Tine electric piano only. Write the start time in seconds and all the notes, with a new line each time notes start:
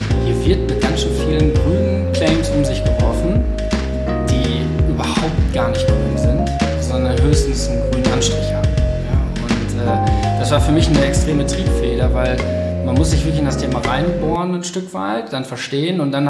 0.09 A#3 C#4 F4 B4 G5
0.18 C5
1.17 A#3 C#4 F4 G4 C#5
2.98 A#3 D#4 F4 F#4 C5
4.07 A#3 D#4 F4 F#4 D#5
5.88 A#3 D#4 E4 G#4 C#5
5.95 F4
9.85 G#3 D#4 F4 G4 C5
11.29 A#3 C#4 F4 G4 C#5
11.66 A#3 C#4 F4 G4 C#5
13.47 A#3 C#4 F4 G4 D#5
14.19 A#3 D#4 F4 F#4 C5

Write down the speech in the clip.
hier wird mit ganz schön vielen grünen Claims um sich geworfen, die überhaupt gar nicht grün sind, sondern höchstens einen grünen Anstrich haben. Ja, und äh, das war für mich eine extreme Triebfehler, weil man muss sich wirklich in das Thema reinbohren ein Stück weit, dann verstehen und dann